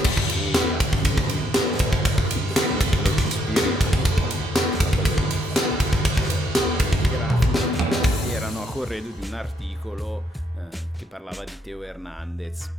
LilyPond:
\new DrumStaff \with { instrumentName = "Drums" } \drummode { \time 4/4 \tempo 4 = 120 <cymc bd>16 bd16 cymr8 <cymr sn>8 <bd cymr>16 bd16 <bd cymr>16 bd16 cymr8 <cymr sn>8 <bd cymr>16 bd16 | <bd cymr>16 bd16 cymr8 <cymr sn>8 <bd cymr>16 bd16 <bd cymr>16 bd16 cymr8 <cymr sn>8 <bd cymr>16 bd16 | <bd cymr>16 bd16 cymr8 <cymr sn>8 <bd cymr>16 bd16 <bd cymr>16 bd16 cymr8 <cymr sn>8 <bd cymr>16 bd16 | <bd cymr>16 bd16 cymr8 <cymr sn>8 <bd cymr>16 bd16 bd8 toml16 bd16 sn8 tomfh16 sn16 |
<hho bd>4 r4 r4 r4 | r4 r4 r4 r4 | }